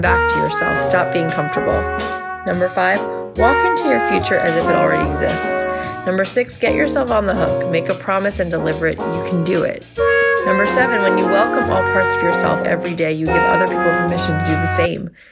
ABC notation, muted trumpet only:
X:1
M:4/4
L:1/8
Q:"Swing" 1/4=146
K:Ebdor
V:1 name="Muted trumpet"
B2 A2 G4- | G6 z2 | B2 A2 G2 F F | G6 z2 |
z8 | z8 | d2 c2 B2 A A | B6 z2 |
B2 A2 G4 |]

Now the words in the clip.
back to yourself. Stop being comfortable. Number five, walk into your future as if it already exists. Number six, get yourself on the hook. Make a promise and deliver it. You can do it. Number seven, when you welcome all parts of yourself every day, you give other people permission to do the same.